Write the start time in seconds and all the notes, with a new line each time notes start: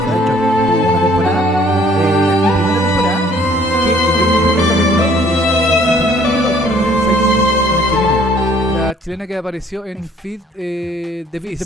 0.04 A2 C4 A4 A5
0.86 F#2 C4
1.24 D4 F#4 F#5
1.66 G2 G4 G5
2.48 F#2 D4 B4 B5
3.33 E2 C4 C5 C6
3.74 B3
4.16 A3
4.57 G3 D5 D6
5.00 C4 E5 E6
5.84 D2 B3
6.24 D5 D6
6.65 C2 A3 C5 C6
7.53 G3
7.92 A4 A5
8.36 G4 G5